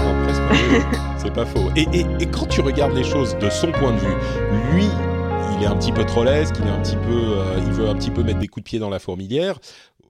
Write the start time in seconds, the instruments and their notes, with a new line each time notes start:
Already playing: fingered electric bass C#2, tonewheel organ F3 G#3 C#4, grand piano G#3
0.00 grand piano C#3 C#4 F4 G#4, saxophone section F4 G#4 C#5
0.29 tambourine
0.93 tambourine
1.55 fingered electric bass C2, tambourine
1.86 fingered electric bass C#2, grand piano D#3 F3 C4, tonewheel organ G#3 C4 F4 C5, string section C4 F4 G#4 C5
2.49 fingered electric bass C2, grand piano C5
2.79 fingered electric bass F1, grand piano D#3 C4 A4 A#4, tonewheel organ F3 D#4 F4, string section D#4 F4
3.12 grand piano C5
3.42 grand piano D#5
3.74 fingered electric bass A#1, grand piano C3 C#3 G#3 C#5, tonewheel organ G#3 A#3 A#4, string section G#4 A#4 F5
4.05 grand piano C5
4.36 fingered electric bass G#1, grand piano A#4
4.68 fingered electric bass F2, grand piano C#3 G#3 C4 A#4
4.99 grand piano A#4
5.31 grand piano G#4
5.64 fingered electric bass F#1, grand piano F3 G#3 A#3, tonewheel organ F3, string section C#4 C#5
5.95 grand piano C#5
6.28 fingered electric bass F1
6.59 fingered electric bass F#1, grand piano D#3 G#3 A3, tonewheel organ F#3 C#4 D#4 F#4, string section D#4 F#4
7.52 fingered electric bass G#1, grand piano F3 G#3 C#4, tonewheel organ G#3 F4, string section C#4 F4 G#4
8.17 fingered electric bass F1